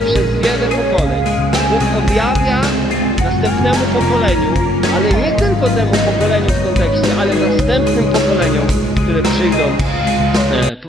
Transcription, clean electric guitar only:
0.00 0.98 A#2 medium
0.00 0.15 G#3 medium
0.00 0.42 C#4 medium
0.00 0.70 G#4 medium
0.16 1.25 G#3 soft
0.43 1.53 C#4 medium
0.71 2.90 G#4 medium
1.26 1.79 G#3 medium
1.53 2.07 C4 medium
1.81 2.35 G#3 medium
2.08 2.62 C4 medium
2.36 3.24 G#3 medium
2.63 3.24 C4 medium
2.91 5.10 F4 medium
3.18 5.41 F#3 medium
3.46 4.00 A#3 medium
3.73 4.27 C#4 medium
4.01 4.54 A#3 medium
4.29 4.82 C#4 medium
4.56 5.44 A#3 soft
4.83 5.44 C#4 medium
5.11 5.44 F4 medium
5.38 7.58 G#2 medium
5.66 6.20 B3 medium
5.93 6.47 D#4 medium
6.21 6.75 B3 medium
6.49 7.02 D#4 medium
6.76 7.64 B3 medium
7.04 7.64 D#4 medium
7.32 9.52 G#4 medium
7.86 8.41 G#3 medium
8.41 8.96 G#3 medium
8.96 10.06 G#3 medium
9.24 10.70 C4 medium
9.52 10.70 G#4 medium
10.07 10.60 G#3 medium
10.61 10.70 G#3 medium

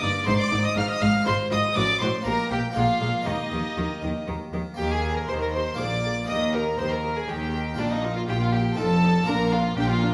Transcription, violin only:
0.03 0.27 D5 medium
0.27 0.32 C5 loud
0.39 0.66 D5 loud
0.65 0.79 D#5 medium
0.77 0.90 F5 loud
0.90 1.03 D#5 loud
1.02 1.26 F5 loud
1.27 1.51 C5 loud
1.52 1.76 D#5 loud
1.78 2.01 D5 loud
2.01 2.26 C5 medium
2.27 2.51 A#4 loud
2.52 2.60 G4 medium
2.75 3.28 F4 medium
3.26 4.28 D#4 medium
4.78 4.93 G4 medium
4.91 5.18 G#4 medium
5.17 5.31 A#4 medium
5.29 5.41 C5 medium
5.42 5.47 A#4 medium
5.55 5.79 C5 medium
5.80 6.28 D5 medium
6.29 6.55 D#5 medium
6.54 6.79 A#4 medium
6.79 6.93 C5 medium
6.92 7.18 A#4 medium
7.17 7.30 G#4 medium
7.29 7.80 G4 medium
7.79 7.91 D4 medium
7.91 8.15 D#4 medium
8.16 8.21 F4 medium
8.29 8.34 G4 medium
8.41 8.54 F4 medium
8.53 8.77 G4 medium
8.78 9.29 A4 medium
9.27 9.53 A#4 medium
9.52 9.78 F4 medium
9.76 9.89 G4 loud
9.90 10.14 F4 medium

